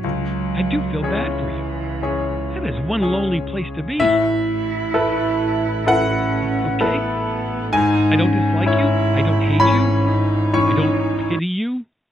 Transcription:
<<
  \new Staff \with { instrumentName = "Grand piano" } { \time 4/4 \key cis \minor \tempo 4 = 64 << { r1 | e''2 fis''2 | gis''2 b''4 cis'''4 | } \\ { cis,4 <cis' gis' cis''>4 <cis' gis' cis''>4 <cis' gis' cis''>4 | a,4 <e' a' b'>4 <e' a' b'>4 <e' a' b'>4 | gis,4 <cis' e' cis''>4 <e cis' cis''>4 <e cis' cis''>4 | } >> }
  \new Staff \with { instrumentName = "Cello" } { \time 4/4 \key cis \minor fis4 e2 r4 | e'2 cis'4 b4 | dis'8 cis'8 e'4 cis'8 dis'4. | }
  \new Staff \with { instrumentName = "Double bass" } { \clef bass \time 4/4 \key cis \minor cis,1 | a,,1 | gis,,1 | }
>>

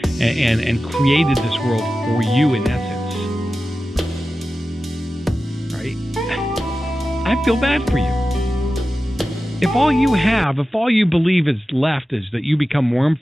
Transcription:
<<
  \new Staff \with { instrumentName = "Clean electric guitar" } { \time 12/8 \key e \mixolydian \tempo 4. = 46 r4 b'16 g'16 e'16 d'16 e'16 d'16 b16 g16 b8 gis8 r2 | r4 b'16 g'16 e'16 e'16 e'16 e'16 b16 g16 b8 g8 r4 a'4 | }
  \new Staff \with { instrumentName = "Tonewheel organ" } { \time 12/8 \key e \mixolydian <gis b d' fis'>1. | <g b cis' e'>1. | }
  \new Staff \with { instrumentName = "Upright bass" } { \clef bass \time 12/8 \key e \mixolydian e,4. gis,4. fis,4. e,4. | a,,4. cis,4. b,,4. a,,4. | }
  \new DrumStaff \with { instrumentName = "Drums" } \drummode { \time 12/8 <cymc bd cymr>8 cymr8 cymr8 <cymr sn>8 cymr8 cymr8 <bd cymr>8 cymr8 cymr8 <cymr sn>8 cymr8 cymr8 | <bd cymr>8 cymr8 cymr8 <cymr sn>8 cymr8 cymr8 <bd cymr>8 cymr8 <cymr sn>8 <cymr sn>8 cymr8 cymr8 | }
>>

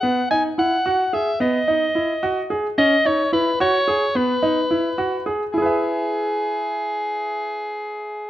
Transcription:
<<
  \new Staff \with { instrumentName = "Soprano saxophone" } { \time 5/8 \key e \major \tempo 4 = 109 fis''8 gis''8 fis''4 e''8 | dis''2 r8 | dis''8 cis''8 b'8 cis''4 | b'2 r8 |
gis'2~ gis'8~ | gis'2~ gis'8 | }
  \new Staff \with { instrumentName = "Grand piano" } { \time 5/8 \key e \major b8 dis'8 e'8 fis'8 gis'8 | b8 dis'8 e'8 fis'8 gis'8 | cis'8 dis'8 e'8 fis'8 gis'8 | b8 dis'8 e'8 fis'8 gis'8 |
<e' gis' b' e''>2~ <e' gis' b' e''>8~ | <e' gis' b' e''>2~ <e' gis' b' e''>8 | }
>>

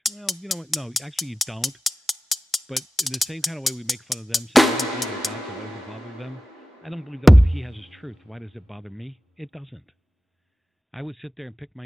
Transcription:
\new DrumStaff \with { instrumentName = "Drums" } \drummode { \time 4/4 \tempo 4 = 133 hh8 hh8 hh8 hh8 hh8 hh8 hh8 hh8 | hh8 hh8 hh8 hh8 \tuplet 3/2 { hh16 r16 r16 hh16 hh16 hh16 } hh8 hh8 | hh8 hh8 hh8 hh8 <hc hh sn>8 hh8 hh8 hh8 | r4 r4 r4 r4 |
<bd tomfh>4 r4 r4 r4 | r4 r4 r4 r4 | }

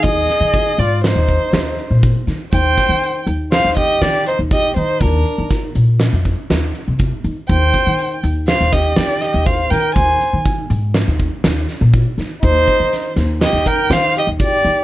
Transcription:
<<
  \new Staff \with { instrumentName = "Violin" } { \time 5/4 \key c \minor \tempo 4 = 121 ees''4. d''8 c''2 r4 | g''4. r8 f''8 ees''8 d''8 c''8 ees''8 c''8 | bes'4 r1 | g''4. r8 f''8 ees''8 d''8 ees''8 f''8 g''8 |
aes''4 r1 | c''4. r8 ees''8 g''8 f''8 ees''8 d''4 | }
  \new Staff \with { instrumentName = "Flugelhorn" } { \time 5/4 \key c \minor aes'4. f'8 ees'2 r4 | c''4. r8 c''8 g'8 g'8 ees'8 g'8 ees'8 | d'4 r1 | c''4. r8 c''8 g'8 g'8 g'8 c''8 bes'8 |
c''4 r1 | ees'4. r8 g'8 bes'8 c''8 g'8 g'4 | }
  \new Staff \with { instrumentName = "Upright bass" } { \clef bass \time 5/4 \key c \minor ees,8 r16 ees8. aes,8. ees,8 r16 ees,8 r16 bes,8 r16 ees16 r16 | ees,8 r16 ees8. ees,8. ees,8. ees8. ees,8. ees8 | ees,8 r16 ees8. bes,8. f,8 r16 ees,8 r16 c8 r16 ees16 r16 | ees,8 r16 ees8. ees,8. ees,8. ees8. ees,8. ees8 |
ees,8 r16 ees8. aes,8. ees,8 r16 ees,8 r16 bes,8 r16 ees16 r16 | ees,8 r16 ees8. ees,8. ees,8. ees8. ees,8. ees8 | }
  \new DrumStaff \with { instrumentName = "Drums" } \drummode { \time 5/4 <hh bd>8 <hh sn>8 <hh bd>8 hh8 <hh sn>8 <hh bd>8 <hh sn>8 hh8 <hh bd>8 <hh sn>8 | <hh bd>8 <hh bd sn>8 hh8 hh8 <hh sn>8 <hh bd>8 <hh sn>8 hh8 <hh bd>8 hh8 | <hh bd>8 hh8 <hh bd sn>8 hh8 <hh sn>8 <hh bd>8 <hh sn>8 hh8 <hh bd>8 hh8 | <hh bd>8 <hh bd>8 hh8 hh8 <hh sn>8 <hh bd sn>8 <hh sn>8 <hh sn>8 <hh bd>8 <hh sn>8 |
<hh bd>8 hh8 <hh bd>8 hh8 <hh sn>8 <hh bd>8 <hh sn>8 <hh sn>8 <hh bd>8 <hh sn>8 | <hh bd>8 <hh bd>8 <hh sn>8 <hh sn>8 <hh sn>8 <hh bd>8 <hh sn>8 hh8 <hh bd>8 hh8 | }
>>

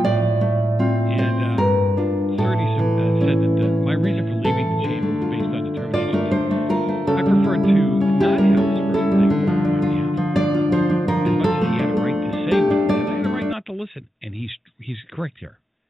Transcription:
\new Staff \with { instrumentName = "Nylon-string guitar" } { \time 3/4 \key d \minor \tempo 4 = 81 << { d''4. c''8 bes'4 | a'2 r8 a'8~ | a'4. d''16 bes'16 c''8 bes'8 | a'4. g'16 bes'16 a'8 a'8~ |
a'4. d''8 c''8 bes'8 | a'4. g'8 d''4 | } \\ { a,8 a8 <c' f'>8 c'8 g,8 <d' f'>8 | a,8 e8 <cis' e'>8 cis'8 <cis' e'>8 e8 | d16 a16 f'16 a8 d'16 f'16 a16 d'16 a16 f'16 a16 | cis16 g16 e'16 g8 cis'16 e'16 g16 cis'16 g16 e'16 g16 |
d16 f16 d'16 f'8 f16 d'16 f'16 f16 d'16 f16 f'16 | f16 a16 d'16 a8 d'16 a16 d'16 a16 d'16 a16 d'16 | } >> }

